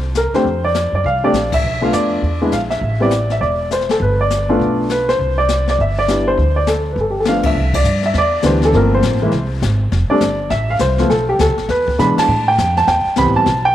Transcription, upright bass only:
Already playing: C2
0.33 muted upright bass stroke
0.44 F2
0.92 F#2
1.04 C2
1.33 A#1
1.63 B1
1.92 F2
2.22 E2
2.52 A#1
2.81 A1
3.41 E1
4.00 G1
4.60 B1
5.19 C2
5.78 G1
6.37 D2
6.96 G1
7.44 B1
7.55 C2
7.84 G2
8.14 E2
8.44 D2
8.73 G1
9.02 A1
9.32 C2
9.62 G#1
9.92 F1
10.10 muted upright bass stroke
10.21 G1
10.50 A1
10.80 C2
11.10 B1
11.39 D2
11.48 B1
11.59 A1
11.68 E2
11.99 B2
12.17 muted upright bass stroke
12.28 A2
12.58 F2
12.87 E2
13.06 muted upright bass stroke
13.17 C2
13.26 A1
13.36 G1
13.46 B1

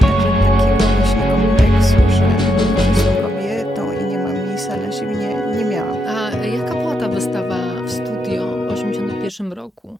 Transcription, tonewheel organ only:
Already playing: G#5 C#6
0.01 A3 F#5
3.17 C#4 G#4 B4 F#5
6.32 B3 F#4 A#4 D#5

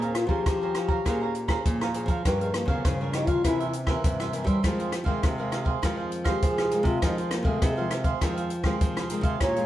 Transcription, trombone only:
0.02 C4
0.15 F4
0.29 G4
2.26 G3
2.41 G#3
2.53 A#3
2.68 B3
2.85 C4
3.01 C#4
3.13 D#4
3.27 F4
3.45 E4
6.26 G4
6.43 G#4
6.86 F4
7.03 D#4
7.18 C4
7.31 A#3
7.46 A3
7.62 G#3
7.77 F3
9.40 F4

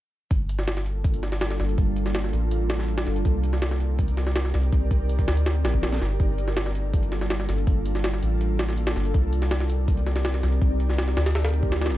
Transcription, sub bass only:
0.31 G1
1.60 G1
1.78 G1
2.33 A1
3.07 G1
3.25 C2
4.54 C2
4.73 C2
5.28 D2
5.64 A#1
6.01 G1
6.20 G1
7.49 G1
7.67 G1
8.22 A1
8.96 G1
9.14 C2
10.43 C2
10.62 C2
11.17 D2
11.90 G1

